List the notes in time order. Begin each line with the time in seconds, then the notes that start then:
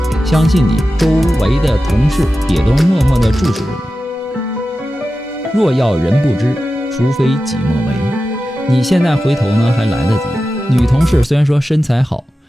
Already playing: B1 D3 F#3 B3 F#4 B4 F#5 C#6 E6
0.04 closed hi-hat
0.10 G1 D3 G3 A3 B3 G4 A4 B4 B5, kick, closed hi-hat
0.34 D6, open hi-hat
0.43 G1 D3 G3 B3 G4, kick
0.57 closed hi-hat
0.77 G1 D3 G3 B3 G4, kick, closed hi-hat
1.01 A3 A4, snare, clap, closed hi-hat
1.21 G1 D3 G3 B3 C#4 B4, kick, closed hi-hat
1.29 closed hi-hat
1.34 closed hi-hat
1.40 closed hi-hat
1.45 G1 C#4 C#5 C#6
1.67 G1 B5, kick, closed hi-hat
1.87 E1 E3 G3 B3 D4 G4 D5 E5, kick, closed hi-hat
2.12 C#6, open hi-hat
2.21 G1 E3 G3 B3 G4, kick
2.34 closed hi-hat
2.42 closed hi-hat
2.49 closed hi-hat
2.55 E1 E3 G3 B3 C#4 G4 C#5, kick, closed hi-hat
2.79 snare, clap, closed hi-hat
3.00 E1 B3 B4, kick, closed hi-hat
3.08 closed hi-hat
3.16 closed hi-hat
3.23 E2 A3 A4 E6, kick, snare, closed hi-hat
3.34 snare
3.44 E3 G3 B3 G4 D6, snare, closed hi-hat
3.56 snare, closed hi-hat
3.67 B3 B4 F#5
4.34 A3 A4
4.56 B3 B4
4.79 C#4 C#5
5.01 D4 D5
5.45 E4 E5
6.11 D4 D5
6.56 C#4 C#5
7.01 B3 B4
7.23 A3 A4 G5
7.89 G3 G4
8.12 A3 A4
8.34 B3 B4
8.57 C#4 C#5
9.01 D4 D5 E5 G5 E6
9.67 C#4 C#5
10.12 B3 B4
10.34 A3 A4
10.57 G3 G4
10.77 B1 D3 F#3 B3 F#4 B4 F#5 D6, kick, closed hi-hat
11.01 E6, open hi-hat
11.10 B1 D3 F#3 B3 F#4, kick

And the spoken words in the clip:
相信你周围的同事也都默默的注视着呢。若要人不知，除非己莫为。你现在回头呢还来得及。女同事虽然说身材好，